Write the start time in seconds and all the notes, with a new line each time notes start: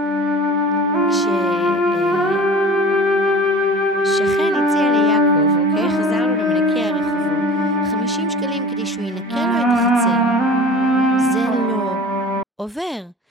Already playing: G3 D4
0.95 F4
2.15 G4
3.94 G4
4.54 D4
5.72 D#4
5.81 F4
5.88 D#4
6.33 D#4
6.92 D4
9.25 A#3
10.39 C4
11.47 A3
11.54 G3